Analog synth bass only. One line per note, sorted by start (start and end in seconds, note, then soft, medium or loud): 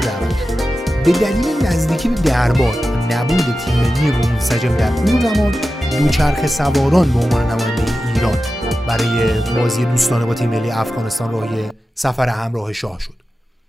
0.21 0.29 D2 medium
0.31 0.46 F1 loud
0.49 0.57 G1 loud
0.59 0.74 F1 loud
0.87 1.02 G1 loud
1.15 1.22 F1 soft
1.33 1.41 F1 medium
1.61 1.69 G1 medium
1.99 2.06 F1 soft
2.17 2.25 F1 medium
2.27 2.50 A#1 loud
2.55 2.70 A#1 loud
2.83 2.98 G1 loud
3.29 3.37 A#1 medium
3.57 3.61 C2 soft
3.67 3.82 C2 loud
4.13 4.21 A#1 loud
4.41 4.49 C2 medium
4.69 4.78 D2 medium
4.79 4.94 D#2 loud
4.97 5.05 D2 loud
5.07 5.22 D#2 loud
5.35 5.50 C2 medium
5.63 5.70 D2 soft
5.81 5.90 D2 loud
6.09 6.18 C2 medium
6.47 6.55 D#2 medium
6.65 6.74 D#2 loud
6.76 6.99 D#2 loud
7.03 7.18 F2 medium
7.31 7.46 G1 loud
7.77 7.86 A#1 medium
8.06 8.10 C2 medium
8.15 8.30 C2 loud
8.62 8.70 G1 loud
8.90 8.98 A#1 medium
9.18 9.26 C2 medium
9.28 9.43 A#1 loud
9.46 9.54 C2 medium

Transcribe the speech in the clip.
دعوت شد. به دلیل نزدیکی به دربار و نبود تیم ملی منسجم در اون زمان دوچرخه سواران به عنوان نماینده ایران برای بازی دوستانه با تیم ملی افغانستان راهی سفر همراه شاه شد.